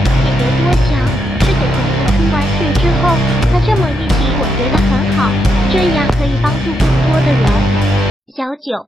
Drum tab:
CC |x-x-x-x-x-x-x-x-|x-x-x-x-x-x-x-x-|x-x-x-x-x-x-x-x-|
SD |--------o-------|---o----o-------|--------o-------|
BD |o---o---o---o---|o---o---o---o---|o---o---o---o---|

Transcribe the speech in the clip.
：“你别多想，是给彤彤输完血之后，他这么一提，我觉得很好，这样可以帮助更多的人。”小九，